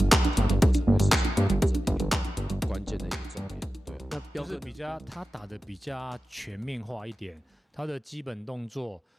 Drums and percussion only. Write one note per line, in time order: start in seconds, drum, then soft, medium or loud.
0.12 kick loud
0.12 clap loud
0.12 closed hi-hat medium
0.25 closed hi-hat soft
0.37 closed hi-hat medium
0.50 closed hi-hat soft
0.62 kick loud
0.62 closed hi-hat medium
0.75 closed hi-hat soft
1.00 closed hi-hat soft
1.12 kick loud
1.12 clap loud
1.12 closed hi-hat medium
1.25 closed hi-hat soft
1.37 closed hi-hat medium
1.50 closed hi-hat soft
1.62 kick loud
1.62 closed hi-hat medium
1.75 closed hi-hat soft
1.87 kick medium
1.87 closed hi-hat medium
2.00 closed hi-hat soft
2.12 kick loud
2.12 clap loud
2.12 closed hi-hat medium
2.25 closed hi-hat soft
2.37 closed hi-hat medium
2.50 closed hi-hat soft
2.62 kick loud
2.62 closed hi-hat medium
2.75 closed hi-hat soft
3.00 closed hi-hat soft
3.12 kick loud
3.12 clap loud
3.12 closed hi-hat medium
3.25 closed hi-hat soft
3.37 closed hi-hat medium
3.50 closed hi-hat soft
3.62 kick loud
3.62 closed hi-hat medium
3.75 closed hi-hat soft
3.87 closed hi-hat medium
4.00 closed hi-hat soft
4.12 kick loud
4.12 clap loud
4.12 closed hi-hat medium
4.25 closed hi-hat soft
4.37 closed hi-hat medium
4.50 closed hi-hat soft
4.62 kick loud
4.62 closed hi-hat medium
4.75 closed hi-hat soft
5.00 closed hi-hat soft
5.12 kick loud
5.12 clap loud
5.12 closed hi-hat medium
5.25 closed hi-hat soft
5.37 closed hi-hat medium
5.50 closed hi-hat soft
5.62 kick loud
5.62 closed hi-hat medium
5.75 closed hi-hat soft
5.87 kick medium
5.87 closed hi-hat medium
6.00 closed hi-hat soft
6.12 kick loud
6.12 clap loud
6.12 closed hi-hat medium
6.25 closed hi-hat soft
6.37 closed hi-hat medium
6.50 closed hi-hat soft
6.62 kick loud
6.62 closed hi-hat medium
6.75 closed hi-hat soft
7.00 closed hi-hat soft
7.12 kick loud
7.12 clap loud
7.12 closed hi-hat medium
7.25 closed hi-hat soft
7.37 closed hi-hat medium
7.50 closed hi-hat soft